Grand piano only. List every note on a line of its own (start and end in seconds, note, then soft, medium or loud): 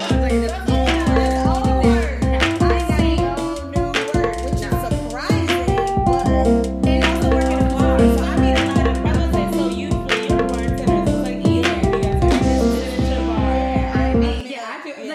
0.00 0.12 G3 medium
0.00 0.13 A3 medium
0.00 0.12 C4 medium
0.00 0.12 E4 loud
0.00 0.13 F4 medium
0.00 0.12 G4 medium
6.23 6.74 G3 loud
6.23 6.76 C4 medium
6.28 6.77 E4 loud
6.81 7.16 G3 medium
6.81 7.17 C4 medium
6.86 7.18 E4 medium
7.20 7.71 G3 medium
7.20 7.72 C4 medium
7.25 7.73 E4 medium
7.77 8.28 G3 loud
7.77 8.30 C4 medium
7.82 8.31 E4 loud
8.35 8.70 G3 medium
8.35 8.71 C4 medium
8.40 8.72 E4 medium
8.74 9.25 G3 medium
8.74 9.26 C4 medium
8.78 9.27 E5 medium
9.31 9.82 G3 loud
9.31 9.83 A3 medium
9.35 9.84 F4 loud
9.89 10.23 G3 medium
9.89 10.24 A3 medium
9.94 10.26 F4 medium
10.28 10.79 G3 medium
10.28 10.80 A3 medium
10.33 10.81 C4 medium
10.84 11.36 G3 loud
10.84 11.37 A3 medium
10.89 11.38 E4 loud
11.43 11.77 G3 medium
11.43 11.78 A3 medium
11.47 11.80 F4 medium
11.81 12.32 G3 medium
11.81 12.33 A3 medium
11.86 12.35 G4 medium
12.39 12.65 G3 loud
12.39 12.66 C4 medium
12.44 12.67 E4 loud
12.68 12.94 G3 medium
12.68 12.95 C4 medium
12.73 12.96 D4 medium
12.96 13.64 G3 medium
12.96 13.65 C4 medium
13.01 13.66 E4 medium